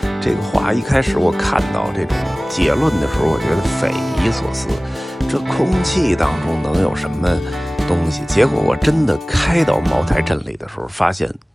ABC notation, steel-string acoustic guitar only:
X:1
M:4/4
L:1/8
Q:1/4=116
K:Dmix
V:1 name="Steel-string acoustic guitar"
[G,B,DGA] [DGA] [B,DGA] [DGA] [G,B,DGA] [DGA] [B,DGA] [DGA] | [C,E,G,CEA] [G,CEA] [G,CEA] [G,CEA] [C,E,G,CEA] [G,CEA] [G,CEA] [G,CEA] | [C,E,G,CEA] [G,CEA] [G,CEA] [G,CEA] [C,E,G,CEA] [G,CEA] [G,CEA] [G,CEA] | [D,A,DFA] [DFA] [A,DFA] [DFA] [D,A,DFA] [DFA] [A,DFA] [DFA] |
[D,A,DFA] [DFA] [A,DFA] [DFA] [D,A,DFA] [DFA] [A,DFA] [DFA] |]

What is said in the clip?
这个话一开始我看到这种结论的时候，我觉得匪夷所思，这空气当中能有什么东西？结果我真的开到茅台镇里的时候，发现